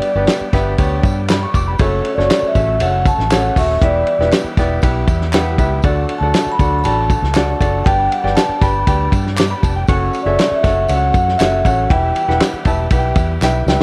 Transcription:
Already playing: grand piano G2, tonewheel organ G3 B3 D4 G4, vibraphone D5
0.02 ride, tambourine
0.15 fingered electric bass G1, grand piano B3 D4 G4 B4 D5
0.27 snare, clap, ride, tambourine
0.41 muted fingered electric bass stroke
0.53 fingered electric bass G1, grand piano B3 D4 G4 B4 E5, kick, snare, ride, tambourine
0.78 fingered electric bass D2, grand piano B3 D4 G4 B4 C#5, kick, ride, tambourine
1.03 fingered electric bass G2, kick, ride, tambourine
1.28 grand piano B5, snare, clap, ride, tambourine
1.43 grand piano C#6
1.54 fingered electric bass F1, grand piano D6, kick, ride, tambourine
1.68 grand piano B5
1.79 fingered electric bass F#1, tonewheel organ C#3 F#3 A3 F#4, grand piano A3 C#4 F#4 A4 C#5, kick, ride, tambourine
2.05 ride
2.14 fingered electric bass F#1, grand piano A3 C#4 F#4 A4 C#5, vibraphone D5
2.19 snare
2.30 snare, clap, ride, tambourine
2.43 muted fingered electric bass stroke
2.47 vibraphone E5
2.55 fingered electric bass A1, grand piano A3 C#4 F#4 A4 E5, kick, ride, tambourine
2.80 fingered electric bass F#1, grand piano A3 C#4 F#4 A4 C#5, vibraphone F#5, ride, tambourine
3.05 vibraphone A5, kick, ride, tambourine
3.18 fingered electric bass A1, snare
3.30 grand piano A3 C#4 F#4 A4 C#5, vibraphone F#5, snare, clap, ride, tambourine
3.56 fingered electric bass D#1, grand piano A3 C#4 F#4 A4 C#5, vibraphone E5, kick, open hi-hat, ride, tambourine
3.81 fingered electric bass E1, grand piano E3 B3 E4 G4 B4 E5, tonewheel organ G3 B3 E4 G4, vibraphone D5, kick, hi-hat pedal, ride
4.07 ride
4.19 fingered electric bass E1, grand piano B3 E4 G4 B4 E5, snare
4.32 snare, clap, ride, tambourine
4.44 muted fingered electric bass stroke
4.57 fingered electric bass E1, grand piano B3 E4 G4 B4 D5, kick, snare, ride, tambourine
4.82 fingered electric bass B1, grand piano B3 E4 G4 B4 E5, kick, ride, tambourine
5.08 fingered electric bass E2, kick, ride, tambourine
5.21 snare
5.33 grand piano B3 E4 G4 B4 F#5, snare, clap, ride, tambourine
5.58 fingered electric bass C#2, grand piano B3 E4 G4 B4 E5, kick, ride, tambourine
5.82 fingered electric bass D2, grand piano D3 D4 F#4 A4 D5 F#5, tonewheel organ F#3 A3 D4 F#4, kick, ride, tambourine
6.09 ride
6.18 fingered electric bass D2, grand piano D5, vibraphone A5
6.22 grand piano D4 F#4 A4 F#5
6.34 snare, clap, ride, tambourine
6.46 muted fingered electric bass stroke
6.52 vibraphone B5
6.59 fingered electric bass D2, grand piano D4 F#4 A4 D5 F#5, kick, ride, tambourine
6.79 vibraphone B5
6.84 fingered electric bass A1, grand piano D4 F#4 A4 D5 G5, vibraphone A5, ride, tambourine
6.92 grand piano A5
7.10 kick, ride, tambourine
7.22 fingered electric bass C#2, snare
7.35 grand piano D4 F#4 A4 D5 F#5, snare, clap, ride, tambourine
7.61 fingered electric bass F#1, grand piano D4 F#4 A4 D5 F#5, kick, ride, tambourine
7.84 fingered electric bass G1, grand piano G2 D4 G4 B4 D5 G5, tonewheel organ G3 B3 G4, vibraphone G5, kick, ride, tambourine
8.10 vibraphone F#5, ride
8.24 fingered electric bass G1, grand piano D4 G4 B4 D5 G5, snare
8.35 vibraphone A5, snare, clap, ride, tambourine
8.49 muted fingered electric bass stroke
8.61 fingered electric bass G1, grand piano D4 G4 B4 D5 G5, vibraphone B5, kick, snare, ride, tambourine
8.87 fingered electric bass D2, grand piano D4 G4 B4 D5 G5, kick, ride, tambourine
9.12 fingered electric bass G2, kick, ride, tambourine
9.27 snare
9.38 grand piano D6, snare, clap, ride, tambourine
9.51 grand piano B5
9.63 fingered electric bass F1, grand piano A5, kick, ride, tambourine
9.76 grand piano G5
9.87 fingered electric bass F#1, tonewheel organ C#3 F#3 A3 F#4, grand piano C#4 F#4 A4 C#5 F#5, kick, ride, tambourine
10.13 ride, tambourine
10.22 fingered electric bass F#1, grand piano F#4 C#5 E5, vibraphone D5
10.27 grand piano C#4 A4
10.39 snare, clap, ride, tambourine
10.51 muted fingered electric bass stroke
10.55 vibraphone E5
10.63 fingered electric bass F#1, grand piano C#4 F#4 A4 C#5 F#5, kick, snare, ride, tambourine
10.88 fingered electric bass C#2, grand piano C#4 F#4 A4 C#5 E5, vibraphone F#5, ride, tambourine
10.96 grand piano F#5
11.13 fingered electric bass F#2, vibraphone F#5, kick, ride, tambourine
11.28 snare
11.38 fingered electric bass F#1, grand piano C#4 F#4 A4 C#5 F#5, vibraphone E5, snare, clap, ride, tambourine
11.65 fingered electric bass A1, grand piano C#4 F#4 A4 C#5 F#5, vibraphone F#5, kick, ride, tambourine
11.90 fingered electric bass E1, grand piano E3 E4 G4 B4 E5 G5, tonewheel organ G3 B3 E4 G4, vibraphone G5, kick, ride
12.15 ride, tambourine
12.28 fingered electric bass E1, grand piano E4 G4 B4 E5 F#5, snare
12.40 snare, clap, ride, tambourine
12.53 muted fingered electric bass stroke
12.65 fingered electric bass E1, grand piano E4 G4 B4 E5 A5, kick, ride, tambourine
12.90 fingered electric bass B1, grand piano E4 G4 B4 E5 F#5, kick, ride, tambourine
12.98 grand piano G5
13.15 fingered electric bass E2, kick, ride, tambourine
13.41 fingered electric bass B1, grand piano E4 G4 B4 E5 G5, snare, clap, tambourine
13.67 fingered electric bass C#2, grand piano E4 G4 B4 E5 G5, snare, tambourine

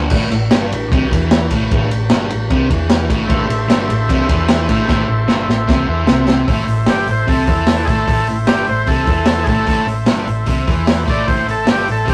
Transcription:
Already playing: distorted electric guitar G2 D3 G3
0.10 fingered electric bass A1, distorted electric guitar A2, kick, crash
0.30 fingered electric bass A1, distorted electric guitar A2, ride
0.50 fingered electric bass G1, distorted electric guitar G2, snare, ride
0.71 fingered electric bass A1, distorted electric guitar A2, ride
0.91 fingered electric bass C2, distorted electric guitar C3, kick, ride
1.11 fingered electric bass E2, distorted electric guitar E3, kick, ride
1.31 snare, ride
1.50 fingered electric bass A1, distorted electric guitar A2, kick, ride
1.70 fingered electric bass A1, distorted electric guitar A2, kick, ride
1.91 fingered electric bass A1, distorted electric guitar A2, ride
2.10 fingered electric bass G1, distorted electric guitar G2, snare, ride
2.30 fingered electric bass A1, distorted electric guitar A2, ride
2.50 fingered electric bass C2, distorted electric guitar C3, kick, ride
2.70 fingered electric bass E2, distorted electric guitar E3, kick, ride
2.90 snare, ride
3.10 fingered electric bass A1, distorted electric guitar A2, kick, ride
3.25 distorted electric guitar A2, transistor combo organ A4 C5 E5
3.30 fingered electric bass A1, kick, ride
3.49 fingered electric bass A1, distorted electric guitar A2, ride
3.68 fingered electric bass G1, distorted electric guitar G2, snare, ride
3.88 fingered electric bass A1, distorted electric guitar A2, ride
4.09 fingered electric bass C2, distorted electric guitar C3, kick, ride
4.28 fingered electric bass E2, distorted electric guitar E3, kick, ride
4.49 snare, ride
4.69 fingered electric bass A1, distorted electric guitar A2, kick, ride
4.87 fingered electric bass A1, distorted electric guitar A2, kick, snare
5.07 fingered electric bass A1, distorted electric guitar A2
5.27 fingered electric bass G1, distorted electric guitar G2, snare
5.46 fingered electric bass A1, distorted electric guitar A2, snare
5.67 fingered electric bass C2, distorted electric guitar C3, kick, snare
5.86 fingered electric bass E2, distorted electric guitar E3
6.05 fingered electric bass C2, distorted electric guitar C3, snare
6.28 snare
6.47 fingered electric bass A1, distorted electric guitar A2, transistor combo organ A4 C5 E5, kick, open hi-hat
6.67 fingered electric bass A1, distorted electric guitar A2, open hi-hat
6.86 fingered electric bass G1, distorted electric guitar G2, transistor combo organ G4, snare, open hi-hat
7.06 fingered electric bass A1, distorted electric guitar A2, open hi-hat
7.11 transistor combo organ C5
7.27 fingered electric bass C2, distorted electric guitar C3, transistor combo organ A4, kick, open hi-hat
7.47 fingered electric bass E2, distorted electric guitar E3, kick, open hi-hat
7.67 snare, open hi-hat
7.85 fingered electric bass A1, distorted electric guitar A2, transistor combo organ G#4, kick, open hi-hat
7.90 transistor combo organ A4
8.07 fingered electric bass A1, distorted electric guitar A2, kick, open hi-hat
8.27 fingered electric bass A1, distorted electric guitar A2, open hi-hat
8.47 fingered electric bass G1, distorted electric guitar G2, transistor combo organ G4, snare, open hi-hat
8.66 fingered electric bass A1, distorted electric guitar A2, transistor combo organ C5, open hi-hat
8.87 fingered electric bass C2, distorted electric guitar C3, transistor combo organ A4, kick, open hi-hat
9.06 fingered electric bass E2, distorted electric guitar E3, kick, open hi-hat
9.26 snare, open hi-hat
9.44 fingered electric bass A1, transistor combo organ G#4, kick, open hi-hat
9.48 distorted electric guitar A2, transistor combo organ A4
9.66 fingered electric bass A1, distorted electric guitar A2, transistor combo organ A4 C5 E5, kick, open hi-hat
9.85 fingered electric bass A1, distorted electric guitar A2, open hi-hat
10.06 fingered electric bass G1, distorted electric guitar G2, snare, open hi-hat
10.25 fingered electric bass A1, distorted electric guitar A2, open hi-hat
10.46 fingered electric bass C2, distorted electric guitar C3, kick, open hi-hat
10.67 fingered electric bass E2, distorted electric guitar E3, kick, open hi-hat
10.87 snare, open hi-hat
11.05 fingered electric bass A1, distorted electric guitar A2, kick, open hi-hat
11.10 transistor combo organ D5
11.27 fingered electric bass A1, distorted electric guitar A2, transistor combo organ C5, kick, open hi-hat
11.46 fingered electric bass A1, distorted electric guitar A2, open hi-hat
11.51 transistor combo organ A4
11.65 fingered electric bass G1, distorted electric guitar G2, snare, open hi-hat
11.71 transistor combo organ G4
11.87 fingered electric bass A1, distorted electric guitar A2, open hi-hat
11.92 transistor combo organ A4
12.05 fingered electric bass C2, distorted electric guitar C3, kick, open hi-hat
12.10 transistor combo organ G4

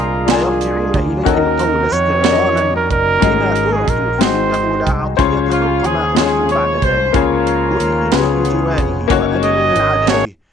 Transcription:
Already playing: fingered electric bass C2, grand piano A#2 D4 F4 G#4 A#4 F5, french horn section G#3 A#3 D4 F4, horn section F4 G#4 A#4
0.26 grand piano D4 F4 G#4 A#4 G#5, horn section D4 F4 G#4, snare, closed hi-hat
0.61 closed hi-hat
0.94 fingered electric bass D2, kick, closed hi-hat
1.23 fingered electric bass D#2, grand piano D#3 C#4 D#4 F#4 A#4 C#5, french horn section C#4 D#4 F#4, trumpet A#4, kick, closed hi-hat
1.34 grand piano D#5
1.59 closed hi-hat
1.92 fingered electric bass F2, trumpet C#5, closed hi-hat
2.21 grand piano C#4 D#4 F#4 A#4, snare, closed hi-hat
2.26 grand piano D5
2.32 grand piano D#5
2.57 closed hi-hat
2.76 trumpet A#4
2.90 fingered electric bass F#1, trumpet A#4, kick, closed hi-hat
3.20 fingered electric bass G#1, grand piano G#2 C#4 D#4 F#4 G#4 D#5, french horn section G#3, kick, closed hi-hat
3.56 closed hi-hat
3.72 trumpet G#4
3.88 fingered electric bass A#1, trumpet A#4, kick, closed hi-hat
4.18 fingered electric bass G#1, grand piano G#2 C4 D#4 F#4 G#4 D#5, french horn section C4 D#4, snare, closed hi-hat
4.23 trumpet C5
4.54 closed hi-hat
4.87 fingered electric bass C2, kick, closed hi-hat
5.17 fingered electric bass C#2, grand piano C#3 C#4 F4 G#4 C5 C#5, french horn section F3 C#4, kick, closed hi-hat
5.52 horn section F4, closed hi-hat
5.84 fingered electric bass D#2, horn section G#4, closed hi-hat
6.15 grand piano G#3 C#4 F4 G#4 C#5, horn section G#4, snare, closed hi-hat
6.49 horn section C#5, closed hi-hat
6.82 fingered electric bass C2, horn section C5, kick, closed hi-hat
7.12 fingered electric bass C#2, grand piano C#3 A#3 C#4 F4 G#4 C#5, french horn section G#3 A#3, horn section F4 A#4, kick, closed hi-hat
7.47 closed hi-hat
7.80 fingered electric bass D#2, closed hi-hat
8.11 fingered electric bass C#2, grand piano C#3 B3 C#4 F4 G#4 B4, french horn section B3, horn section B3 F4 G#4, snare, closed hi-hat
8.21 grand piano C#5
8.45 closed hi-hat
8.78 fingered electric bass F1, kick, closed hi-hat
9.08 fingered electric bass F#1, french horn section D#3 F#3 A#3, grand piano A#3 C#4 D#4 F#4 C#5, kick, closed hi-hat
9.43 trumpet D#5, closed hi-hat
9.76 fingered electric bass G#1, closed hi-hat
10.07 grand piano A3 C#4 D#4 F#4 G#4, trumpet C#5, snare, closed hi-hat
10.13 grand piano A#3

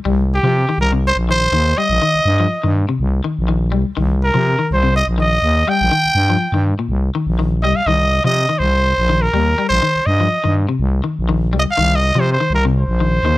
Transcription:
0.05 fm bass C2, clean electric guitar G3
0.34 trumpet G4
0.43 fm bass C3, clean electric guitar F3
0.69 clean electric guitar D#3
0.78 fm bass C2, trumpet A#4
0.92 clean electric guitar C3
1.07 trumpet C5
1.16 fm bass A#1
1.29 clean electric guitar D#3, trumpet C5
1.52 fm bass D#2, clean electric guitar D#3
1.78 clean electric guitar G3, trumpet D#5
1.90 fm bass A#1
2.02 clean electric guitar D#3
2.15 fm bass C2
2.25 fm bass G2
2.40 clean electric guitar F3
2.63 fm bass G2, clean electric guitar D#3
2.89 clean electric guitar C3
3.00 fm bass C2
3.24 clean electric guitar D#3
3.39 fm bass A#1
3.48 clean electric guitar D#3
3.72 fm bass C2, clean electric guitar G3
3.87 fm bass C2
3.97 fm bass C2, clean electric guitar D#3
4.24 trumpet A#4
4.34 fm bass C3, clean electric guitar F3
4.59 clean electric guitar D#3
4.71 fm bass C2, trumpet C5
4.83 clean electric guitar C3
4.96 trumpet D#5
5.08 fm bass A#1
5.18 clean electric guitar D#3, trumpet D#5
5.42 fm bass D#2
5.68 clean electric guitar G3, trumpet G5
5.81 fm bass A#1
5.91 clean electric guitar D#3
6.05 fm bass C2
6.15 fm bass G2
6.30 clean electric guitar F3
6.52 fm bass G2, clean electric guitar D#3
6.79 clean electric guitar A#2
6.89 fm bass C2
7.15 clean electric guitar D#3
7.27 fm bass A#1
7.39 clean electric guitar D#3
7.63 fm bass C2, clean electric guitar G3, trumpet D#5
7.76 fm bass C2, trumpet F5
7.87 fm bass C2, clean electric guitar D#3, trumpet D#5
8.24 fm bass C3, clean electric guitar F3, trumpet D#5
8.49 clean electric guitar D#3
8.59 fm bass C2, trumpet C5
8.98 fm bass A#1
9.09 clean electric guitar D#3
9.22 trumpet A#4
9.34 fm bass D#2, clean electric guitar G3
9.58 clean electric guitar G3
9.69 fm bass A#1, trumpet C5
9.82 clean electric guitar D#3
9.96 fm bass C2
10.06 fm bass G2, trumpet D#5
10.20 clean electric guitar F3
10.44 fm bass G2, clean electric guitar D#3
10.69 clean electric guitar C3
10.80 fm bass C2
11.04 clean electric guitar D#3
11.19 fm bass A#1
11.29 clean electric guitar D#3
11.53 fm bass C2, clean electric guitar G3
11.59 trumpet D#5
11.67 fm bass C2, trumpet F5
11.77 fm bass C2, clean electric guitar D#3
11.96 trumpet D#5
12.15 fm bass C3, clean electric guitar F3
12.20 trumpet C5
12.32 trumpet C5
12.40 clean electric guitar D#3
12.50 fm bass C2
12.54 trumpet A#4
12.65 clean electric guitar C3
12.78 trumpet C5
12.88 fm bass A#1
13.00 clean electric guitar D#3
13.23 fm bass D#2, clean electric guitar D#3

